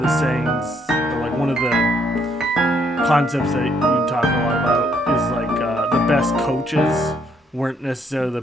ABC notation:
X:1
M:4/4
L:1/8
Q:"Swing" 1/4=143
K:Eb
V:1 name="Grand piano"
[fc'f']2 [_ge'_g']2 [b=g'b']3 [c'c''] | [_c'a'_c'']3 [c'c''] [af'a']2 [fd'f']2 | z2 [ebe']2 [gg'] [ff'] [ee'] [dd'] | [ebe']2 [dd'] [ee'] [dd'] [cc'] [Bfb]2 |
[E,,B,,G,B,EGg] z6 z |]
V:2 name="Grand piano"
[E,,E,]2 [=A,CE]2 [E,,E,]2 [B,EG]2 | [B,,,B,,]2 [B,DA]2 [F,,F,]2 [B,DB]2 | [G,,,G,,]2 [B,EB]2 [A,,,A,,]2 [A,CF]2 | [B,,,B,,]2 [A,B,F]2 [B,,,B,,]2 [A,DF]2 |
z8 |]